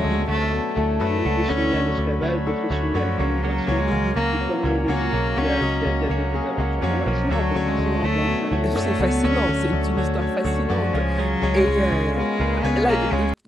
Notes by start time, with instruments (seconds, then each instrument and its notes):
Already playing: french horn section C#3 C#4, grand piano D3 A3 D4 F#4 C#5 E5, clean electric guitar F#3 A3 C#4 F#4, cello G#3, brass ensemble C#5 F#5 A5
0.04 picked electric bass D2, grand piano A3 D4 F#4 C#5
0.27 picked electric bass D2, clean electric guitar F#3 A3 C#4 F#4, grand piano A3 D4 F#4 C#5, cello A3
0.51 french horn section B2 B3, grand piano A3 D4 F#4 A4
0.75 picked electric bass D2, french horn section A2 A3, clean electric guitar F#3 A3 C#4 F#4, grand piano A3 D4 F#4 C#5
0.99 picked electric bass F#2, clean electric guitar F#3 A3 C#4 F#4, grand piano A3 D4 F#4 B4, cello A3
1.24 picked electric bass C#2, clean electric guitar F#3 A3 C#4 F#4, grand piano A3 D4 F#4 A4
1.49 picked electric bass D2, clean electric guitar D3 F#3 A3 C#4 F#4, grand piano D3 A3 D4 F#4 C#5, cello C#4, brass ensemble B5
1.73 picked electric bass D2, clean electric guitar F#3 A3 C#4 F#4, grand piano A3 D4 F#4 C#5
1.97 picked electric bass D2, grand piano A3 D4 F#4 D5
2.21 picked electric bass D2, clean electric guitar F#3 A3 C#4 F#4, grand piano A3 D4 F#4 C#5
2.46 grand piano A3 D4 F#4 A4
2.70 picked electric bass D2, clean electric guitar F#3 A3 C#4 F#4, grand piano A3 D4 F#4 C#5
2.94 picked electric bass F#2, cello F3, clean electric guitar F#3 A3 C#4 F#4, grand piano A3 D4 F#4 C#5
3.18 picked electric bass C#2, grand piano C#3 A#3 C#4 F#4 C#5, clean electric guitar F#3 A#3 C#4 F#4, brass ensemble A#4 A#5
3.42 clean electric guitar C#3 F#3 A#3 C#4 F#4, cello F#3
3.67 picked electric bass C#2, french horn section C#3 C#4, clean electric guitar F#3 A#3 C#4 F#4, grand piano A#3 C#4 F#4 C#5
3.78 cello G#3
3.91 picked electric bass C#2, grand piano A#3 C#4 F#4 C#5
4.15 picked electric bass C#2, clean electric guitar F#3 A#3 C#4 F#4, grand piano A#3 C#4 F#4 C#5, cello A#3
4.39 french horn section B2 B3, grand piano A#3 C#4 F#4 C#5
4.63 picked electric bass C#2, french horn section A#2 A#3, clean electric guitar F#3 A#3 C#4 F#4, grand piano A#3 C#4 F#4 C#5
4.87 picked electric bass C#2, clean electric guitar F#3 A#3 C#4 F#4, grand piano A#3 C#4 F#4 C#5, cello A#3
5.12 picked electric bass B1, grand piano C#3 A#3 C#4 F#4 C#5, clean electric guitar F#3 A#3 C#4 F#4, brass ensemble D#5
5.36 picked electric bass C#2, clean electric guitar C#3 F#3 A#3 C#4 F#4, grand piano A#3 C#4 F#4 C#5, cello C#4
5.60 picked electric bass C#2, clean electric guitar F#3 A#3 C#4 F#4, grand piano A#3 C#4 F#4 D#5
5.85 picked electric bass C#2, grand piano A#3 C#4 F#4 C#5
6.09 picked electric bass C#2, clean electric guitar F#3 A#3 C#4 F#4, grand piano A#3 C#4 F#4 C#5
6.34 grand piano A#3 C#4 F#4 G#4
6.57 picked electric bass C#2, clean electric guitar F#3 A#3 C#4 F#4, grand piano A#3 C#4 F#4 C#5
6.81 picked electric bass F2, cello F3, clean electric guitar F#3 A#3 C#4 F#4, grand piano A#3 C#4 F#4 C#5
7.06 picked electric bass B1, cello F3, clean electric guitar F#3 A#3 C#4 F#4, grand piano A#3 C#4 F#4 C#5
7.30 picked electric bass D2, clean electric guitar D3 F#3 A3 C#4 F#4, grand piano D3 A3 D4 F#4 C#5, cello F#3, brass ensemble F#4 C#5 F#5 A5
7.54 picked electric bass D2, french horn section C#3 C#4, clean electric guitar F#3 A3 C#4 F#4, grand piano A3 D4 F#4 C#5
7.67 cello G#3
7.79 picked electric bass D2, grand piano A3 D4 F#4 C#5
8.02 picked electric bass D2, clean electric guitar F#3 A3 C#4 F#4, grand piano A3 D4 F#4 C#5, cello A3
8.27 french horn section B2 B3, grand piano A3 D4 F#4 C#5
8.50 picked electric bass D2, french horn section A2 A3, clean electric guitar F#3 A3 C#4 F#4, grand piano A3 D4 F#4 C#5
8.70 cello B3
8.75 picked electric bass F#2, clean electric guitar F#3 A3 C#4 F#4, grand piano A3 D4 F#4 C#5, cello A3
8.99 picked electric bass C#2, clean electric guitar F#3 A3 C#4 F#4, grand piano A3 D4 F#4 A4, cello B3
9.23 picked electric bass D2, clean electric guitar D3 F#3 A3 C#4 F#4, grand piano D3 A3 D4 F#4 C#5, cello C#4
9.47 picked electric bass D2, clean electric guitar F#3 A3 C#4 F#4, grand piano A3 D4 F#4 C#5
9.72 picked electric bass D2, grand piano A3 D4 F#4 D5
9.96 picked electric bass D2, clean electric guitar F#3 A3 C#4 F#4, grand piano A3 D4 F#4 C#5
10.21 grand piano A3 D4 F#4 C#5
10.44 picked electric bass D2, clean electric guitar F#3 A3 C#4 F#4, grand piano A3 D4 F#4 C#5
10.69 picked electric bass F#2, cello F3, clean electric guitar F#3 A3 C#4 F#4, grand piano A3 D4 F#4 D5
10.93 picked electric bass C#2, grand piano C#3 G#3 C#4 F4 C#5, clean electric guitar G#3 C#4 F4 G#4, brass ensemble F4 G#4 G#5
11.18 clean electric guitar C#3 G#3 C#4 F4 G#4, cello F#3
11.42 picked electric bass C#2, french horn section C#3 C#4, clean electric guitar G#3 C#4 F4 G#4, grand piano G#3 C#4 F4 C#5
11.57 cello G#3
11.66 picked electric bass C#2, grand piano G#3 C#4 F4 C#5
11.90 picked electric bass C#2, clean electric guitar G#3 C#4 F4 G#4, grand piano G#3 C#4 F4 C#5
12.14 french horn section B2 B3, grand piano G#3 C#4 F4 A#4, cello G#3
12.39 picked electric bass C#2, french horn section A#2 A#3, clean electric guitar G#3 C#4 F4 G#4, grand piano G#3 C#4 F4 B4
12.63 picked electric bass C#2, clean electric guitar G#3 C#4 F4 G#4, grand piano G#3 C#4 F4 C#5, cello B3
12.87 picked electric bass B1, grand piano C#3 G#3 C#4 F4 D#5, clean electric guitar G#3 C#4 F4 G#4, cello A#3
13.12 picked electric bass C#2, clean electric guitar C#3 G#3 C#4 F4 G#4, grand piano G#3 C#4 F4 C#5, cello G#3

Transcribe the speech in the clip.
Mm-hmm. Euh, l'un était soumis à l'esclavage, l'autre est soumis à la migration, mm-hmm. et comment ils le vivent via, via, via d'autres aventures. Donc voilà, c'est une rencontre, c'est une rencontre, c'est un livre. C'est fascinant, c'est une, histoire fascinante. Et euh, la,